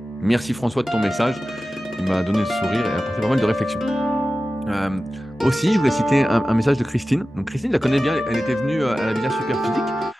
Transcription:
Already playing: D2 D5
0.87 F5
1.02 D#5
1.11 D#5
1.20 D#5
1.26 D#5
1.36 D#5
1.42 D#5
1.49 D#5
1.58 D#5
1.62 D#5
1.72 D2 D#5
1.76 D#5
1.85 D#5
1.93 D#5
1.98 D#5
2.07 D#5
2.14 D#5
2.34 D5
2.50 F5
2.64 D#5
2.75 D5
2.85 C5
2.98 D5
3.22 C5
3.38 D5
3.81 C4
3.88 D4
5.40 A#4
5.67 A4
5.88 D4
7.52 D2
7.83 D5
7.88 D#5
7.98 D5
8.34 C5
8.97 A#4
9.16 A4
9.30 G4
9.41 A4
9.54 G4
9.64 F4
9.75 G4
9.87 A4
10.01 G4

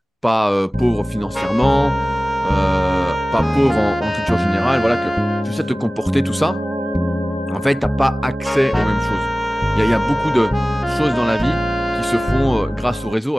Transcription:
0.74 A#1 G#3 C#4 C5
1.36 G#4 A#4 C#5
1.62 C2 A#4
2.50 C#2
3.39 D#2 G#4
3.71 F4
4.01 D#4
4.27 F2 G#3 C#4 F4 C5
5.17 G#2
6.06 F#2
6.95 F2
7.84 C#2 G#3 C#4 C5
8.46 G#4 A#4 C#5
8.73 A#1 D#4 F#4 A#4
9.62 G#1
10.51 C2 G#4
10.84 F4
11.13 D#4
11.40 A#1 G#3 C#4 F4 C5
12.28 G#1

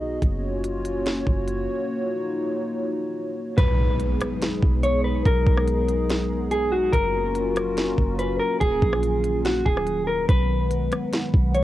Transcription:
Already playing: B1 B3 D#4 F#4 G#4 D#5
0.22 F#1 A#3 C#4 F4 F#4 C#5, kick, closed hi-hat
0.64 closed hi-hat
0.85 closed hi-hat
1.06 snare, closed hi-hat
1.27 F#1, kick
1.48 closed hi-hat
1.90 D#4 F4
3.58 B1 F#3 G#3 B3 D#4 G#4 B4, kick, closed hi-hat, impact
4.00 closed hi-hat
4.21 cross-stick, closed hi-hat
4.42 snare, closed hi-hat
4.62 B1, kick
4.83 C#5, closed hi-hat
5.04 B4
5.25 B1 A#4, kick, closed hi-hat
5.47 B1, kick
5.57 cross-stick
5.67 closed hi-hat
5.88 closed hi-hat
6.09 snare, closed hi-hat
6.51 G#4, closed hi-hat
6.72 F#4
6.93 F#1 F#3 A#3 C#4 F4 F#4 A#4, kick, closed hi-hat
7.35 closed hi-hat
7.56 cross-stick, closed hi-hat
7.77 snare, closed hi-hat
7.98 F#1, kick
8.19 B4, closed hi-hat
8.40 A#4
8.60 D#1 D#3 F4 G#4, kick, closed hi-hat
8.82 A#1, kick
8.93 cross-stick
9.03 closed hi-hat
9.24 closed hi-hat
9.45 F#4, snare, closed hi-hat
9.66 D#1 G#4, kick
9.77 cross-stick
9.87 closed hi-hat
10.07 A#4
10.29 B1 G#3 B3 B4 F#5, kick, closed hi-hat
10.71 closed hi-hat
10.92 cross-stick, closed hi-hat
11.13 snare, closed hi-hat
11.34 B1, kick
11.54 C#5, closed hi-hat

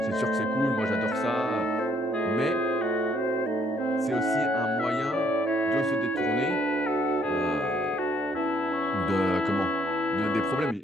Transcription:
Already playing: A3 C#4 C#5
0.10 A2 A3 C5 D#5
0.43 C4 C5
0.78 A3 B4 D#5
1.12 C4 A4 C5
1.45 A3 D#4 D#5
1.79 C4 F4 C5
2.14 A3 G#4 D#5
2.47 C4 C5
2.80 A3 F#4 D#5
3.13 C4 F#4 C5
3.46 A3 D#4 D#5
3.78 C4 C5
4.10 C#4 E4 E5 F#5
4.44 C#4 C#5
4.78 E4 E5
5.11 C#4 E4 C#5 D5
5.46 E4 C#5 E5
5.81 C#4 C#5
6.15 D2 D4 F#4 B4 F#5
6.50 D4 A5
6.85 F#4 A4 F#5
7.22 D4 F#4 G#4 A5
7.61 F#4 F#5
7.98 D4 F#4 A5
8.34 E2 C#4 E4 A5
8.73 C#4 C#6
9.11 E4 A5
9.48 C#4 C#6
9.86 E4 A5
10.23 C#4 C#6
10.62 G#4 G#5

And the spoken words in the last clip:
C'est sûr que c'est cool, moi j'adore ça. Mais c'est aussi un moyen de se détourner euh, de comment des problèmes.